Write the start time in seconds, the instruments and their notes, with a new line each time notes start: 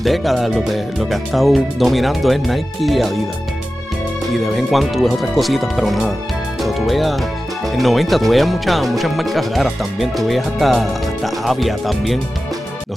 0.05 fingered electric bass E2, reed electric piano A3 E4 F#4 D5, clean electric guitar F#4 A4 D5, string section F#4 F#5, kick, closed hi-hat, muted conga, low conga
0.22 muted clean electric guitar stroke
0.36 muted clean electric guitar stroke, closed hi-hat, muted conga, high conga
0.50 fingered electric bass C#2, reed electric piano A3 E4 F#4 D5, clean electric guitar F#4 A4 E5, closed hi-hat, high conga
0.66 snare, closed hi-hat
0.81 muted clean electric guitar stroke, muted fingered electric bass stroke, high conga
0.95 fingered electric bass D2, reed electric piano G#3 E4 F#4 D5, string section E4 E5, kick, closed hi-hat, muted conga
1.01 reed electric piano A3
1.11 clean electric guitar F#4 A4 D5, snare, closed hi-hat, low conga
1.25 muted clean electric guitar stroke, closed hi-hat
1.40 muted clean electric guitar stroke
1.55 fingered electric bass E2, clean electric guitar F#4 A4 E5, kick, closed hi-hat, high conga
1.70 muted clean electric guitar stroke, closed hi-hat
1.83 fingered electric bass C#2, reed electric piano B3 F4 G#4 C#5, string section G#4 G#5, snare, closed hi-hat, muted conga
1.99 fingered electric bass C#2, muted clean electric guitar stroke, low conga
2.14 fingered electric bass F1, clean electric guitar F4 B4 C#5, kick, closed hi-hat, muted conga, high conga
2.29 muted clean electric guitar stroke, closed hi-hat
2.44 fingered electric bass F#1, clean electric guitar E4 A4 C#5, string section A4 A5, kick, closed hi-hat, low conga
2.59 muted clean electric guitar stroke
2.73 muted clean electric guitar stroke, closed hi-hat, muted conga, high conga
2.87 fingered electric bass A1, reed electric piano A3 E4 F#4 C#5, clean electric guitar E4 A4 E5, kick, closed hi-hat, high conga
3.03 muted clean electric guitar stroke, snare, closed hi-hat, muted conga
3.18 muted clean electric guitar stroke, muted fingered electric bass stroke, closed hi-hat, high conga
3.32 fingered electric bass E1, closed hi-hat, muted conga
3.47 clean electric guitar E4 A4 C#5, kick, closed hi-hat, low conga
3.62 string section C#5 C#6, muted clean electric guitar stroke, closed hi-hat, muted conga
3.78 muted clean electric guitar stroke
3.91 fingered electric bass F#1, reed electric piano A3 E4 F#4 C5, clean electric guitar E4 A4 E5, kick, closed hi-hat, muted conga, high conga
4.01 reed electric piano C#5
4.07 muted clean electric guitar stroke, closed hi-hat
4.21 clean electric guitar E4 A4 C#5, snare, closed hi-hat
4.37 low conga
4.49 reed electric piano A3 E4 F#4 C#5, muted clean electric guitar stroke, open hi-hat, muted conga, high conga
4.66 clean electric guitar E4 A4 C#5, closed hi-hat
4.79 fingered electric bass E1, reed electric piano A3 E4 F#4 D5, horn section A3 B3 D4, clean electric guitar F#4 A4 D5, string section B4 B5, kick, closed hi-hat, muted conga, low conga
4.96 muted clean electric guitar stroke
5.11 horn section A3 B3 E4, muted clean electric guitar stroke, closed hi-hat, muted conga, high conga
5.24 fingered electric bass G#1, reed electric piano A3 E4 F#4 D5, clean electric guitar F#4 A4 E5, closed hi-hat, high conga
5.41 horn section B3 D4 F#4, muted clean electric guitar stroke, snare, closed hi-hat
5.55 muted clean electric guitar stroke, muted fingered electric bass stroke, closed hi-hat, high conga
5.69 fingered electric bass A1, reed electric piano A3 E4 F#4 D5, kick, open hi-hat, muted conga
5.85 clean electric guitar F#4 A4 D5, snare, closed hi-hat, low conga
5.99 horn section A3 B3 D4, string section A4 A5, muted clean electric guitar stroke, closed hi-hat, muted conga
6.15 muted clean electric guitar stroke
6.29 fingered electric bass B1, horn section A3 B3 E4, clean electric guitar F#4 A4 E5, kick, closed hi-hat, muted conga, high conga
6.44 muted clean electric guitar stroke, closed hi-hat
6.57 fingered electric bass C#2, reed electric piano B3 F4 G#4 C#5, horn section B3 C#4 F4, string section G#4 G#5, muted clean electric guitar stroke, snare, closed hi-hat, muted conga
6.73 fingered electric bass C#2, clean electric guitar F4 B4 C#5, closed hi-hat, low conga
6.88 fingered electric bass G#1, muted clean electric guitar stroke, kick, closed hi-hat, high conga
7.03 muted clean electric guitar stroke, closed hi-hat
7.18 fingered electric bass A1, horn section A3 C#4 E4, clean electric guitar E4 G#4 C#5, string section A4 A5, kick, snare, muted conga, low conga
7.33 muted clean electric guitar stroke
7.48 horn section B3 D4 F#4, muted clean electric guitar stroke, snare, high conga
7.61 fingered electric bass C#2, reed electric piano A3 E4 A4 C#5, clean electric guitar E4 G#4 E5, snare, high conga
7.78 horn section C#4 E4 A4, muted clean electric guitar stroke, snare, muted conga
7.92 muted clean electric guitar stroke, muted fingered electric bass stroke, high conga
8.07 fingered electric bass G#1, snare, muted conga
8.22 clean electric guitar E4 G#4 C#5, snare, low conga
8.37 fingered electric bass A1, horn section A3 C#4 E4, string section G#4 G#5, muted clean electric guitar stroke, snare, muted conga
8.52 muted clean electric guitar stroke
8.64 fingered electric bass F#1, reed electric piano A3 E4 G#4 C#5, horn section B3 D4 F#4, clean electric guitar E4 G#4 E5, snare, muted conga, high conga
8.81 muted clean electric guitar stroke, snare
8.96 horn section C#4 E4 G#4, clean electric guitar E4 G#4 C#5, snare, muted conga
9.10 muted clean electric guitar stroke, low conga
9.24 reed electric piano A3 E4 G#4 C#5, clean electric guitar E4 G#4 C#5, snare, muted conga, high conga
9.40 muted clean electric guitar stroke, snare
9.55 fingered electric bass A1, string section A3 G#4 C#5, clean electric guitar E4 G#4 C#5, kick, crash, muted conga
9.69 muted clean electric guitar stroke, closed hi-hat
9.84 muted clean electric guitar stroke, closed hi-hat, high conga
10.00 fingered electric bass B1, clean electric guitar E4 G#4 E5, closed hi-hat, high conga
10.12 reed electric piano G#4 E5, muted clean electric guitar stroke, snare, muted conga
10.29 muted clean electric guitar stroke, muted fingered electric bass stroke, closed hi-hat, high conga
10.43 fingered electric bass A1, reed electric piano C#3 G#3 B3, closed hi-hat
10.58 clean electric guitar E4 G#4 C#5, closed hi-hat, low conga
10.72 reed electric piano E4 C#5, muted clean electric guitar stroke, closed hi-hat
10.88 muted clean electric guitar stroke, closed hi-hat
11.01 reed electric piano C#4 A4, clean electric guitar E4 G#4 E5, kick, closed hi-hat, high conga
11.17 muted clean electric guitar stroke, closed hi-hat
11.32 muted clean electric guitar stroke, snare, muted conga
11.46 muted clean electric guitar stroke, closed hi-hat, low conga
11.61 reed electric piano B3 G#4, clean electric guitar E4 G#4 C#5, kick, closed hi-hat, high conga
11.77 muted clean electric guitar stroke, closed hi-hat
11.91 fingered electric bass B1, reed electric piano C#3 D3 A3 F#4, string section B3 A4 D5, clean electric guitar F#4 A4 D5, kick, closed hi-hat
12.06 muted clean electric guitar stroke, closed hi-hat
12.21 muted clean electric guitar stroke, closed hi-hat, high conga
12.36 clean electric guitar F#4 A4 E5, kick, closed hi-hat, high conga
12.51 muted clean electric guitar stroke, snare, muted conga
12.65 muted clean electric guitar stroke, closed hi-hat, high conga
12.80 reed electric piano D3 A3 C#4, closed hi-hat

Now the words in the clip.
décadas lo que, lo que ha estado dominando es Nike y Adidas. Y de vez en cuando tú ves otras cositas, pero nada. O sea, tú veías, en 90 tú veías muchas, muchas marcas raras también. Tú veías hasta, hasta Avia también no